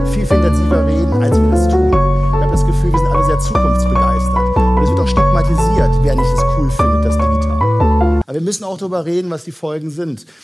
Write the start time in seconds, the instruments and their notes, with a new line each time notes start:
Already playing: 808-style bass F1
0.30 808-style bass D2, grand piano D4 D5
0.71 grand piano C#4 C#5
1.12 808-style bass A2, grand piano B3 B4
1.31 808-style bass D2, grand piano A3 A4
1.52 grand piano F3 F4
1.73 grand piano F#3 F#4
1.93 808-style bass F#1, grand piano C#5 C#6
2.33 grand piano A4 A5
2.53 808-style bass F#1
2.94 grand piano B4 B5
3.14 grand piano C#5 C#6
3.55 808-style bass B1, grand piano D5 D6
3.96 grand piano C#5 C#6
4.36 grand piano B4 B5
4.56 808-style bass B1, grand piano A4 A5
4.77 grand piano B4 B5
4.87 808-style bass F#2
5.02 808-style bass B1
5.17 808-style bass F#1, grand piano C#5 C#6
5.48 808-style bass A1
5.58 grand piano A4 A5
5.78 808-style bass F1
6.18 grand piano B4 B5
6.38 grand piano C#5 C#6
6.79 808-style bass D2, grand piano D5 D6
7.19 grand piano C#5 C#6
7.60 808-style bass A2, grand piano B4 B5
7.80 808-style bass D2, grand piano A4 A5
8.01 grand piano F4 F5